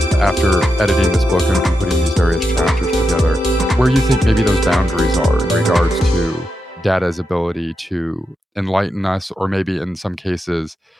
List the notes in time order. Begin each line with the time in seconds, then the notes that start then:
Already playing: G5 D6 E6
0.01 closed hi-hat, muted conga, shaker
0.11 E4 F4 G4 C5 D5, kick, closed hi-hat, shaker
0.27 high conga, shaker
0.37 D2 G4, open hi-hat, muted conga
0.52 E4 F4 G4 C5, cross-stick, closed hi-hat, shaker
0.62 A4, kick, clap, closed hi-hat, muted conga, high conga, shaker
0.78 shaker
0.88 D2 E4 F4 G4 C5, open hi-hat
1.04 A4, closed hi-hat, muted conga, high conga, shaker
1.13 E4 F4 G4 C5, kick, closed hi-hat, shaker
1.29 A4, muted conga, shaker
1.39 D2, open hi-hat, high conga
1.54 E4 F4 G4 C5, clap, closed hi-hat, low conga, shaker
1.65 D5, kick, clap, closed hi-hat, muted conga, shaker
1.80 E4 F4 G4 C5, closed hi-hat, low conga, shaker
1.91 D2 G4, cross-stick, open hi-hat, muted conga, high conga
2.06 closed hi-hat, shaker
2.16 C4 G4 A4 B4 G5 B5 E6, kick, closed hi-hat, shaker
2.32 muted conga, high conga, shaker
2.42 A1, open hi-hat
2.57 C4 G4 A4 B4, cross-stick, closed hi-hat, muted conga, shaker
2.67 kick, clap, closed hi-hat, high conga, shaker
2.83 A4, shaker
2.93 A1 C4 G4 A4 B4, open hi-hat, muted conga
3.08 closed hi-hat, high conga, shaker
3.18 C4 G4 A4 B4 D5, kick, closed hi-hat, muted conga, shaker
3.35 shaker
3.44 A1 G4, open hi-hat, high conga
3.59 C4 G4 A4 B4, clap, closed hi-hat, muted conga, low conga, shaker
3.70 A4, kick, clap, closed hi-hat, shaker
3.85 C4 G4 A4 B4, closed hi-hat, muted conga, low conga, shaker
3.96 A1, cross-stick, open hi-hat, high conga
4.11 A4, closed hi-hat, shaker
4.21 C4 G4 A4 B4, kick, closed hi-hat, muted conga, shaker
4.37 A4, closed hi-hat, high conga, shaker
4.47 A1, open hi-hat, muted conga
4.62 C4 G4 A4 B4, cross-stick, closed hi-hat, shaker
4.73 D5, kick, clap, closed hi-hat, high conga, shaker
4.88 closed hi-hat, muted conga, shaker
4.98 A1 C4 G4 A4 B4, open hi-hat, low conga
5.14 closed hi-hat, muted conga, high conga, shaker
5.23 C4 G4 A4 B4, kick, cross-stick, closed hi-hat, shaker
5.40 closed hi-hat, shaker
5.50 A2 D5, open hi-hat, muted conga, high conga
5.64 C4 G4 A4 B4, clap, closed hi-hat, low conga, shaker
5.75 A4, kick, clap, closed hi-hat, muted conga, shaker
5.90 C4 G4 A4 B4, closed hi-hat, low conga, shaker
5.99 A1 C4 G4 A4 B4, kick, crash, high conga
6.16 muted conga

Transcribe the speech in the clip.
after editing this book and, and putting these various chapters together, where you think maybe those boundaries are in regards to data's ability to enlighten us or maybe in some cases